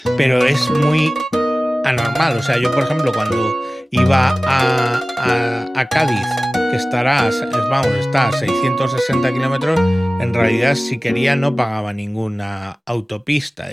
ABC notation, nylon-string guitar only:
X:1
M:3/4
L:1/8
Q:"Swing" 1/4=93
K:F#
V:1 name="Nylon-string guitar"
B,,2 [B,DA]2 [B,DA]2 | C,2 [CEB]2 [CEB]2 | F,,2 [CFA]2 [CFA]2 | B,,2 [B,DA]2 [B,DA]2 |
C,2 [B,CE]2 [B,CE]2 | F,,2 [A,CF]2 [A,CF]2 |]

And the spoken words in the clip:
Pero es muy anormal. O sea, yo, por ejemplo, cuando iba a, a, Cádiz, que estará, vamos, está a 660 kilómetros, en realidad si quería no pagaba ninguna autopista.